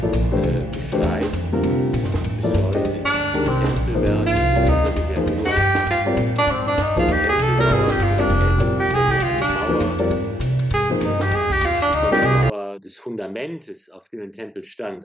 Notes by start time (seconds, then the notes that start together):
Already playing: A1
0.02 F3 A#3 E4 A4 D5
0.13 A#1, hi-hat pedal, ride
0.31 E3 A3 D4 G4 C5
0.43 C2, ride
0.61 muted upright bass stroke
0.73 D2, hi-hat pedal, ride
0.92 E3 A3 D4 G4 C5, ride
1.02 E2, ride
1.21 snare
1.33 F2, hi-hat pedal, ride
1.53 D3 G3 C4 F4 A#4
1.63 C3, ride
1.93 A#2, hi-hat pedal, ride
2.04 G2, snare
2.12 F2, snare, ride
2.24 A2, ride
2.43 F3 A#3 E4 A4 D5
2.54 G2, hi-hat pedal, ride
2.73 G#3 D4 G4 C5 D#5, ride
2.84 F2, ride
3.03 D4, muted upright bass stroke
3.14 D2, hi-hat pedal, ride
3.34 D#3 G#3 D4 G4 A#4, ride
3.44 C2 C4, ride
3.64 snare
3.74 A#1, hi-hat pedal, ride
3.94 F3 A#3 D#4 G#4 C5
4.05 G#1, ride
4.26 F4
4.35 C2, hi-hat pedal, ride
4.55 G3 C4 F4 A#4 D5, ride
4.65 D2 D#4, ride
4.85 snare
4.96 D#2, hi-hat pedal, ride
5.16 F3 A#3 D#4 G#4 C5, ride
5.26 F2, ride
5.37 snare
5.45 G4, snare, ride
5.56 G2, hi-hat pedal, ride
5.75 snare, ride
5.86 G#2, ride
5.91 F4
6.06 G3 C4 F4 A#4 D5
6.17 A#2, hi-hat pedal, ride
6.36 D4, ride
6.47 G#2, ride
6.51 C4
6.67 D4
6.78 G2, snare, hi-hat pedal, ride
6.82 D#4
6.97 F3 A#3 D#4 F4 G#4 C5, kick, ride
7.07 D#2, ride
7.12 G4
7.29 G#4
7.38 C2, hi-hat pedal, ride
7.42 A4
7.58 G3 C4 F4 A#4 D5, ride
7.69 G#1, ride
7.73 G#4
7.88 G4, snare
7.99 G1, hi-hat pedal, ride
8.03 F4
8.18 G3 C4 D4 F4 A#4 D5, ride
8.29 F1, ride
8.58 A#1 G3 C4 F4 A#4 D5, hi-hat pedal, ride
8.77 G4, muted upright bass stroke
8.89 C2, ride
8.94 G#4
9.08 G4, kick
9.20 D2 F4, hi-hat pedal, ride
9.38 D4, ride
9.49 D#2, ride
9.68 F3 A#3 D#4 G#4 C5
9.80 F2, hi-hat pedal, ride
9.99 G3 C4 F4 A#4 D5, ride
10.09 G#2, ride
10.40 C3, hi-hat pedal, ride
10.59 ride
10.71 G#2 G#4, ride
10.90 F3 A#3 C4 D#4 G#4 C5
11.00 G2, hi-hat pedal, ride
11.05 D#4
11.20 G4, snare
11.31 F2 G#4, ride
11.50 G4, kick
11.61 D#2 F4, hi-hat pedal, ride
11.82 D4
11.91 D2 D#4, ride
12.03 snare
12.10 G3 C4 F4 G4 A#4 D5, muted upright bass stroke, snare
12.22 C2 G#4, hi-hat pedal, ride
12.41 F4, ride